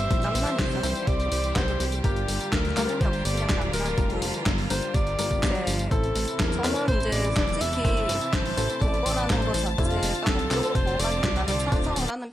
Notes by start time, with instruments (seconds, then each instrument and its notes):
Already playing: string section E3 G3 C4 G4 C5, alto saxophone E5
0.11 analog synth bass A#1, grand piano G3 C4 E4 C5, kick, closed hi-hat, tambourine
0.23 closed hi-hat, tambourine
0.35 analog synth bass A#1, open hi-hat, tambourine
0.47 closed hi-hat, tambourine
0.59 analog synth bass C2, alto saxophone C5, kick, snare, clap, closed hi-hat, tambourine
0.71 open hi-hat, tambourine
0.83 analog synth bass C2, grand piano G3 C4 E4 C5, open hi-hat, tambourine
0.96 closed hi-hat, tambourine
1.07 analog synth bass C2, alto saxophone D5, kick, closed hi-hat, tambourine
1.20 closed hi-hat, tambourine
1.32 analog synth bass C2, open hi-hat, tambourine
1.44 closed hi-hat, tambourine
1.56 analog synth bass C2, alto saxophone C5, kick, snare, clap, closed hi-hat, tambourine
1.68 closed hi-hat, tambourine
1.80 analog synth bass C2, open hi-hat, tambourine
1.92 closed hi-hat, tambourine
2.04 analog synth bass G1, string section D3 A#3 F4, grand piano G3 D4 F4 A#4, alto saxophone G4, kick, closed hi-hat, tambourine
2.16 closed hi-hat, tambourine
2.28 analog synth bass G1, open hi-hat, tambourine
2.41 closed hi-hat, tambourine
2.52 analog synth bass D2, alto saxophone A#4, kick, snare, clap, closed hi-hat, tambourine
2.65 closed hi-hat, tambourine
2.77 analog synth bass D2, grand piano G3 D4 F4 A#4, clap, open hi-hat, tambourine
2.89 closed hi-hat, tambourine
3.01 analog synth bass G1, alto saxophone C5, kick, closed hi-hat, tambourine
3.13 closed hi-hat, tambourine
3.25 analog synth bass G1, alto saxophone D5, open hi-hat, tambourine
3.37 closed hi-hat, tambourine
3.49 analog synth bass D1, kick, snare, clap, closed hi-hat, tambourine
3.61 closed hi-hat, tambourine
3.73 analog synth bass D1, alto saxophone A#4, open hi-hat, tambourine
3.86 closed hi-hat, tambourine
3.98 analog synth bass F1, grand piano G3 D4 F4 A#4, kick, closed hi-hat, tambourine
4.10 closed hi-hat, tambourine
4.22 analog synth bass F1, open hi-hat, tambourine
4.34 closed hi-hat, tambourine
4.46 analog synth bass G1, kick, snare, clap, closed hi-hat, tambourine
4.58 open hi-hat, tambourine
4.70 analog synth bass G1, grand piano G3 D4 F4 A#4, alto saxophone C5, open hi-hat, tambourine
4.82 closed hi-hat, tambourine
4.94 analog synth bass G1, alto saxophone D5, kick, closed hi-hat, tambourine
5.07 closed hi-hat, tambourine
5.19 analog synth bass G1, grand piano G3 D4 F4 A#4, open hi-hat, tambourine
5.31 kick, tambourine
5.43 analog synth bass G1, kick, snare, clap, closed hi-hat, tambourine
5.55 closed hi-hat, tambourine
5.67 analog synth bass G1, open hi-hat, tambourine
5.79 closed hi-hat, tambourine
5.91 analog synth bass A1, string section C3 E3 E4 A5, grand piano A3 C4 E4 C5, alto saxophone A4, kick, closed hi-hat, tambourine
6.04 closed hi-hat, tambourine
6.15 analog synth bass A1, open hi-hat, tambourine
6.28 closed hi-hat, tambourine
6.40 analog synth bass E2, alto saxophone A#4, kick, snare, clap, closed hi-hat, tambourine
6.52 closed hi-hat, tambourine
6.64 analog synth bass E2, grand piano A3 C4 E4 C5, clap, open hi-hat, tambourine
6.76 closed hi-hat, tambourine
6.88 analog synth bass A1, alto saxophone C5, kick, closed hi-hat, tambourine
7.00 closed hi-hat, tambourine
7.12 analog synth bass A1, alto saxophone D5, open hi-hat, tambourine
7.25 closed hi-hat, tambourine
7.36 analog synth bass E1, kick, snare, clap, closed hi-hat, tambourine
7.49 closed hi-hat, tambourine
7.60 analog synth bass E1, alto saxophone E5, open hi-hat, tambourine
7.73 closed hi-hat, tambourine
7.85 analog synth bass G1, grand piano A3 C4 E4 C5, kick, closed hi-hat, tambourine
7.97 closed hi-hat, tambourine
8.09 analog synth bass G1, open hi-hat, tambourine
8.21 closed hi-hat, tambourine
8.33 analog synth bass A1, alto saxophone C5, kick, snare, clap, closed hi-hat, tambourine
8.45 open hi-hat, tambourine
8.57 analog synth bass A1, grand piano A3 C4 E4 C5, open hi-hat, tambourine
8.70 closed hi-hat, tambourine
8.81 analog synth bass A1, alto saxophone D5, kick, closed hi-hat, tambourine
8.94 closed hi-hat, tambourine
9.06 analog synth bass A1, open hi-hat, tambourine
9.18 tambourine
9.30 analog synth bass A1, alto saxophone C5, kick, snare, clap, closed hi-hat, tambourine
9.42 closed hi-hat, tambourine
9.54 analog synth bass A1, open hi-hat, tambourine
9.66 closed hi-hat, tambourine
9.78 analog synth bass F1, string section D3 C4 F4, grand piano A3 D4 F4 C5, alto saxophone F4, kick, closed hi-hat, tambourine
9.91 closed hi-hat, tambourine
10.03 analog synth bass F1, open hi-hat, tambourine
10.15 closed hi-hat, tambourine
10.27 analog synth bass C2, alto saxophone A4, kick, snare, clap, closed hi-hat, tambourine
10.39 closed hi-hat, tambourine
10.51 analog synth bass C2, grand piano A3 D4 F4 C5, clap, open hi-hat, tambourine
10.63 closed hi-hat, tambourine
10.75 analog synth bass F1, alto saxophone C5, kick, closed hi-hat, tambourine
10.87 closed hi-hat, tambourine
10.99 analog synth bass F1, alto saxophone D5, open hi-hat, tambourine
11.12 closed hi-hat, tambourine
11.24 analog synth bass C2, kick, snare, clap, closed hi-hat, tambourine
11.36 closed hi-hat, tambourine
11.48 analog synth bass C2, alto saxophone D5, open hi-hat, tambourine
11.60 closed hi-hat, tambourine
11.72 analog synth bass D1, grand piano A3 D4 F4 C5, kick, closed hi-hat, tambourine
11.84 closed hi-hat, tambourine
11.96 analog synth bass D1, open hi-hat, tambourine